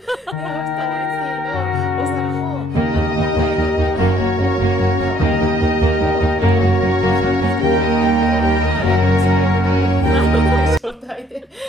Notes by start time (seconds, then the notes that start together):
0.31 D#3 D#4 A#4 G5
0.51 A#3
0.72 D#4
0.92 G4
1.13 A#4
1.33 G4
1.52 F#2 F#4 F#5
1.72 C#3
1.93 C#4
2.13 F#4
2.34 A#4
2.54 F#4
2.75 D#2 D#3 A#3 D#4 G4 A#4 D#5 G5
2.96 D#2 A#3 D#4 G4 A#4 G5
3.16 D#2 A#3 D#4 A#4 G5
3.37 D#2 A#3 D#4 A#4 G5
3.57 D#2 A#3 D#4 G4 A#4 G5
3.77 D#2 A#3 D#4 A#4 G5
3.97 F#1 F#2 A#3 C#4 F#4 A#4 C#5 F#5
4.18 F#1 F#2 A#3 C#4 F#4 A#4 F#5
4.39 F#1 F#2 A#3 C#4 A#4 F#5
4.59 F#1 F#2 A#3 C#4 A#4 F#5
4.79 F#1 F#2 A#3 C#4 F#4 A#4 F#5
4.99 F#1 F#2 A#3 C#4 A#4 F#5
5.19 D#2 D#3 A#3 D#4 G4 A#4 D#5 G5
5.39 D#2 A#3 D#4 G4 A#4 G5
5.60 D#2 A#3 D#4 A#4 G5
5.81 D#2 A#3 D#4 A#4 G5
6.01 D#2 A#3 D#4 G4 A#4 G5
6.20 D#2 A#3 D#4 A#4 G5
6.40 F#1 F#2 A#3 C#4 F#4 A#4 C#5 F#5
6.60 F#1 F#2 A#3 C#4 F#4 A#4 F#5
6.80 F#1 F#2 A#3 C#4 A#4 F#5
7.00 F#1 F#2 A#3 C#4 A#4 F#5
7.21 F#1 F#2 A#3 C#4 F#4 A#4 F#5
7.41 F#1 F#2 A#3 C#4 A#4 F#5
7.60 D#2 D#3 G3 A#3 D#4 G4 A#4 G5
7.81 A#3 A#4 D#5
8.01 G3 D#4 G4 G5
8.22 A#3 A#4 D#5
8.41 G3 D#4 G4 G5
8.63 A#3 A#4 D#5
8.82 F#1 F#2 A#3 C#4 F#4 A#4 F#5
9.02 A#3 A#4 C#5
9.22 C#4 F#4 A#4
9.43 A#3 A#4 C#5
9.63 C#4 F#4 A#4
9.83 A#3 A#4 C#5
10.02 D#2 D#3 G3 A#3 D#4 G4 A#4 G5
10.23 A#3 A#4 D#5
10.44 G3 D#4 G4 G5
10.64 A#3 A#4 D#5